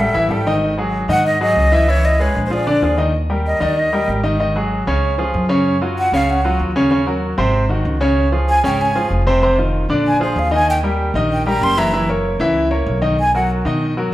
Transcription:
Already playing: A1
0.00 G3 G4 A4 E5
0.13 A1 E3 E4 E5
0.29 G#1 G3 G4 A4 G5
0.47 D#3 D#4 D#5
0.78 F#3 F#4 G#4
1.08 G#2 D#3 D#4 D#5 F#5
1.27 D#5
1.41 F#3 F#4 G#4 D#5
1.56 C#2
1.72 E3 E4 E5
1.88 E3 E4 C#5 E5
2.05 D#5
2.19 G#3 G#4 B4 C#5
2.35 A#1
2.46 C5
2.50 F3 F4 G#4 D5
2.66 D3 D4 D5
2.82 D#2 F3 F4 G#4
2.98 D#3 D#4 D#5
3.30 G3 G4 A#4
3.47 D#5
3.60 D#2 D#3 D#4 D5 D#5
3.79 D#5
3.93 G3 G4 A#4
4.08 G#1
4.23 D#3 D#4 D#5
4.39 D#3 D#4 D#5
4.56 F#3 F#4 G#4
4.87 C#2 C#3 C#4 C#5
5.18 F3 F4 G#4
5.34 F#2
5.49 C#3 C#4 C#5
5.81 F#3 F4 F#4
5.98 F#5
6.12 C#2 C#3 C#4 C#5 F5
6.30 F#5
6.45 F#3 F4 F#4
6.59 D#2
6.76 C#3 C#4 C#5
6.91 C#3 C#4 C#5
7.06 F#3 F#4 A#4
7.38 G#1 C3 C4 C5
7.69 D#3 D#4 F#4
7.85 C#2
8.01 C#3 C#4 C#5
8.32 F3 F4 G#4
8.49 G#5
8.63 G#1 C#3 C#4 C#5 G5
8.81 G#5
8.95 F3 F4 G#4
9.10 F1
9.27 C3 C4 C5
9.42 C3 C4 C5
9.58 D#3 D#4 F4
9.89 A#1 D3 D4 D5
10.07 G#5
10.20 F3 F4 G#4 C5
10.36 D#2 F5
10.51 D#3 D#4 D#5 G#5
10.70 G5
10.83 G3 G4 A#4
11.14 A#1 D#3 D#4 D#5
11.32 G5
11.46 G3 G4 A#4 A#5
11.61 F#1 C6
11.77 E3 E4 E5 A#5
11.93 E3 E4 E5
12.09 A#3 A#4 C#5
12.40 C#2 E3 E4 E5
12.71 A#3 A#4 C#5
12.87 B1
13.02 D#3 D#4 D#5
13.20 G#5
13.35 F#3 F#4 A#4 F#5
13.65 B2 D#3 D#4 D#5
13.97 F#3 F#4 A#4

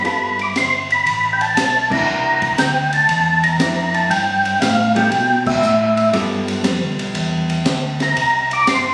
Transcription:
Already playing: B5
0.04 G2 G3 B3 F4 A4, kick, ride
0.39 D6, ride
0.55 G1 C6, kick, snare, hi-hat pedal, ride
0.90 B5, ride
1.06 A1, kick, ride
1.33 G5
1.41 A5, ride
1.56 B1, kick, snare, hi-hat pedal, ride
1.90 A#3 D4 E4 A#5, kick, crash
2.06 C2
2.42 kick, ride
2.58 D2 G5, kick, snare, hi-hat pedal, ride
2.93 A5, ride
3.08 E2, kick, ride
3.44 A#5, ride
3.59 F2 A#3 D4 E4, kick, snare, hi-hat pedal, ride
3.94 A5, ride
4.10 G2 G5, kick, ride
4.45 ride
4.60 A2 F5, kick, snare, hi-hat pedal, ride
4.95 G3 B3 F4 A4 G5, ride
5.11 B2, kick, ride
5.46 E5, kick, crash
5.62 A2, hi-hat pedal
5.97 ride
6.13 G2 G3 B3 F4 A4, kick, ride
6.48 ride
6.64 F2, kick, snare, hi-hat pedal, ride
6.81 D2
6.98 B1, ride
7.15 E2, kick, ride
7.50 ride
7.65 D2, kick, snare, hi-hat pedal, ride
8.00 A#5, snare, ride
8.16 C2, kick, ride
8.51 D6, ride
8.67 G1 C6, kick, snare, hi-hat pedal, ride

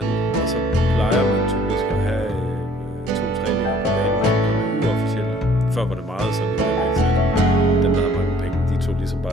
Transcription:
Already playing: A1 E3 A3 C#4 E4 C#5
0.00 A4
0.33 C#2 E3 A3 C#4 E4 A4 B4
0.73 E1 E3 A3 C#4
0.77 A4
1.09 G1 G3 A3 B3 D4 G4
1.13 A4 B4
1.70 B3 D4 A4
1.90 G1
2.29 E1
3.07 G3 B3 D4 A4
3.46 G3 B3 D4 A4
3.65 E5 G5
3.85 G1 G3 B3 D4 A4 C#5 E5
4.04 B4 D5
4.21 A1 A2 E3 A3 E4 C#5
4.26 C#4 A4
4.82 A1 A3 C#4 A4
5.41 B1
6.19 A1 E3 A3 C#4 A4
6.58 C#2 E3 A3 C#4 A4 C#5 E5
6.78 E5 G#5
6.96 E1 E3 A3 C#4 F#5
7.00 A4
7.16 C#5 E5
7.33 F#1 F#2 G#3 A3
7.38 C#3 F#3 A3 C#4 G#4 F#5
7.94 F#3 A3 C#4 G#4
8.14 F#1
8.53 E1

